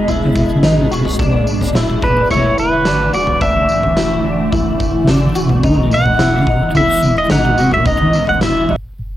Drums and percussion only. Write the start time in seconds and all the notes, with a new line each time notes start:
0.08 floor tom, tambourine
0.35 kick, tambourine
0.63 snare, tambourine
0.92 tambourine
1.05 floor tom
1.19 kick, floor tom, tambourine
1.47 tambourine
1.61 floor tom
1.75 snare, tambourine
2.02 kick, floor tom
2.31 floor tom, tambourine
2.58 tambourine
2.85 snare, tambourine
3.13 tambourine
3.27 floor tom
3.41 kick, floor tom, tambourine
3.69 tambourine
3.83 floor tom
3.97 snare, tambourine
4.53 kick, floor tom, tambourine
4.80 kick, tambourine
5.08 snare, tambourine
5.35 tambourine
5.49 floor tom
5.63 kick, floor tom, tambourine
5.91 tambourine
6.06 floor tom
6.19 snare, tambourine
6.47 kick
6.75 floor tom, tambourine
7.02 tambourine
7.30 snare, tambourine
7.58 tambourine
7.71 floor tom
7.86 kick, floor tom, tambourine
8.13 tambourine
8.27 floor tom
8.41 snare, tambourine
8.69 floor tom